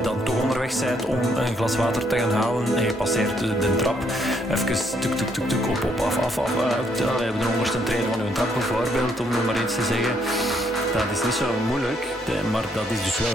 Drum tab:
HH |x-oxx-oxxxoxxxox|x-oxx-oxxxoxxxox|x-oxxxoxxxoxxxox|x-oxx-oxxxoxxxox|
SH |x-xxx-xxx-xxx-xx|x-xxx-xxx-xxx-xx|x-xxx-xxx-xxx-xx|x-xxx-xxx-xxx-xx|
CP |----------------|----------------|----------------|x--x--x-x-----x-|
SD |----------------|----------------|----------------|----------------|
BD |o---o---o---o---|o---o---o---o---|o---o---o---o---|o---o---o---o---|

HH |x-oxx-oxxxoxxxox|x-oxx-oxxxoxxxox|----------------|
SH |x-xxx-xxx-xxx-xx|x-xxx-xxx-xxx-xx|----------------|
CP |x-----x-x--x--x-|x-x-x-x-x-x-x-x-|----------------|
SD |----------------|----------------|--------------oo|
BD |o---o---o---o---|o---o---o---o---|----------------|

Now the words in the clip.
dan toch onderweg bent om een glas water te gaan halen en je passeert de, de trap, even tuk, tuk, tuk, tuk, op, op, af, af, af. Uh, allee, de onderste treden van uw trap bijvoorbeeld, om nu maar iets te zeggen. Dat is niet zo moeilijk, maar dat is dus wel